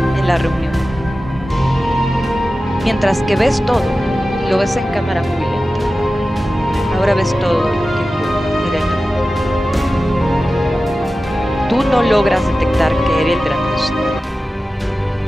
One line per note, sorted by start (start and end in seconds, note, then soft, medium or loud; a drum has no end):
0.00 1.28 C2 medium
0.00 1.16 G2 medium
0.00 0.23 C3 medium
0.00 0.11 C3 medium
0.00 1.12 G3 medium
0.00 1.25 G3 medium
0.00 1.16 C4 medium
0.00 1.11 E4 medium
0.00 1.16 E4 medium
0.00 1.29 E4 medium
0.00 0.85 G4 medium
0.00 0.86 G5 medium
0.00 1.11 G6 medium
0.12 0.20 C3 medium
0.21 0.27 C3 medium
0.27 0.37 C3 medium
0.27 0.89 E3 medium
0.38 0.45 C3 medium
0.46 0.54 C3 medium
0.55 0.62 C3 medium
0.64 0.71 C3 medium
0.72 0.79 C3 medium
0.81 0.88 C3 medium
0.89 0.97 C3 medium
0.89 1.49 F3 medium
0.98 1.05 C3 loud
1.06 1.14 C3 loud
1.16 1.22 C3 loud
1.23 1.29 C3 loud
1.30 1.38 C3 medium
1.39 1.46 C3 loud
1.49 2.50 F1 medium
1.49 2.50 F2 medium
1.49 3.16 F2 loud
1.49 1.94 C3 medium
1.49 2.59 A#3 medium
1.49 1.94 C4 medium
1.49 2.59 A#4 medium
1.49 2.59 A#5 loud
1.49 concert bass drum medium
1.49 crash medium
2.07 3.17 G#3 medium
2.07 3.17 C4 medium
2.62 3.61 F1 medium
2.62 3.61 F2 medium
2.62 3.72 G#3 medium
2.62 3.74 G#4 medium
2.62 3.70 G#4 medium
2.62 3.73 G#4 medium
2.62 3.74 G#5 medium
3.20 3.74 G#3 medium
3.20 3.74 C4 medium
3.73 4.72 E1 medium
3.73 4.71 E2 medium
3.73 4.18 C3 medium
3.73 4.85 G3 medium
3.73 4.18 A#3 medium
3.73 4.29 A#3 medium
3.73 4.29 C4 medium
3.73 4.84 G4 medium
3.73 4.29 C5 medium
3.73 4.82 G5 loud
4.30 4.84 A#3 medium
4.30 4.84 C4 medium
4.30 4.85 A#4 medium
4.84 5.82 F1 medium
4.84 5.82 F2 medium
4.84 5.27 C3 medium
4.84 5.40 F3 medium
4.84 5.27 G#3 medium
4.84 5.40 F4 medium
4.84 5.39 F4 medium
4.84 6.99 G#4 medium
4.84 5.40 F5 loud
5.39 6.47 G#3 medium
5.39 5.95 A#3 medium
5.39 6.47 C4 medium
5.39 5.95 A#4 medium
5.39 5.94 A#5 medium
5.94 6.91 F1 medium
5.94 6.90 F2 medium
5.94 6.49 G#3 medium
5.94 6.49 G#4 medium
5.94 6.49 G#5 medium
6.48 7.54 G#3 medium
6.48 7.02 A#3 medium
6.48 7.54 C4 medium
6.48 7.03 A#4 medium
6.48 7.03 A#5 medium
7.02 7.97 F1 medium
7.02 7.96 F2 medium
7.02 7.30 C4 medium
7.02 7.29 C5 medium
7.02 7.30 C5 medium
7.02 7.30 C6 medium
7.06 8.11 F4 medium
7.29 7.56 C#4 medium
7.29 7.56 C#5 medium
7.29 7.56 C#6 medium
7.56 8.08 G#3 medium
7.56 8.08 C4 medium
7.56 7.83 D#4 medium
7.56 7.83 D#5 medium
7.56 7.82 D#6 medium
7.81 8.09 F4 medium
7.81 8.08 F5 medium
7.81 8.09 F5 medium
7.81 8.09 F6 medium
8.08 9.02 G#1 medium
8.08 9.03 G#1 medium
8.08 8.51 D#3 medium
8.08 8.61 G#3 medium
8.08 8.61 C4 medium
8.08 8.51 C4 medium
8.08 9.15 D#4 medium
8.08 8.63 D#4 medium
8.08 9.14 D#5 medium
8.08 9.13 D#5 medium
8.08 8.90 D#6 loud
8.62 9.66 G#3 medium
8.62 9.66 C4 medium
8.62 9.14 G4 medium
9.13 10.09 G#1 medium
9.13 9.68 C4 medium
9.13 10.22 G#4 medium
9.13 9.66 C5 medium
9.13 9.68 C5 medium
9.13 9.69 C6 medium
9.66 10.21 G#3 medium
9.66 10.21 C4 medium
9.66 9.94 C#4 medium
9.66 9.94 C#5 medium
9.66 9.95 C#6 medium
9.94 10.21 C4 medium
9.94 10.20 C5 medium
9.94 10.21 C5 medium
9.94 10.21 C6 medium
10.20 11.15 G1 medium
10.20 10.62 D#3 medium
10.20 10.49 A#3 medium
10.20 10.62 C#4 medium
10.20 10.73 C#4 medium
10.20 10.73 D#4 medium
10.20 10.48 A#4 medium
10.20 11.11 A#4 medium
10.20 10.48 A#5 medium
10.45 10.75 G#3 medium
10.45 10.73 G#4 medium
10.45 10.75 G#4 medium
10.45 10.74 G#5 medium
10.73 11.01 F3 medium
10.73 11.26 C#4 medium
10.73 11.26 D#4 medium
10.73 11.00 F4 medium
10.73 11.01 F5 medium
11.00 11.27 G3 medium
11.00 11.27 G4 medium
11.00 11.29 G5 medium
11.25 12.19 G#1 medium
11.25 12.20 G#1 medium
11.25 11.68 D#3 medium
11.25 11.80 G#3 medium
11.25 11.68 C4 medium
11.25 11.79 C4 medium
11.25 11.79 D#4 medium
11.25 11.79 G#4 medium
11.25 13.32 C5 medium
11.25 11.80 G#5 medium
11.77 12.82 C4 medium
11.77 12.32 C#4 medium
11.77 12.82 D#4 medium
11.77 12.31 C#5 medium
11.77 12.32 C#6 medium
12.30 13.23 G#1 medium
12.30 13.24 G#1 medium
12.30 12.84 C4 medium
12.30 12.83 C5 medium
12.30 12.84 C6 medium
12.83 13.86 C4 medium
12.83 13.36 C#4 medium
12.83 13.86 D#4 medium
12.83 13.35 C#5 medium
12.83 13.36 C#5 medium
12.83 13.36 C#6 loud
13.35 14.20 G#1 medium
13.35 14.14 D#4 medium
13.35 14.20 C5 medium
13.35 14.11 D#5 medium
13.35 14.14 D#5 medium
13.35 14.14 D#6 loud
13.87 14.20 C4 medium
13.87 14.20 D#4 medium
14.12 14.20 C4 medium
14.12 14.20 C5 medium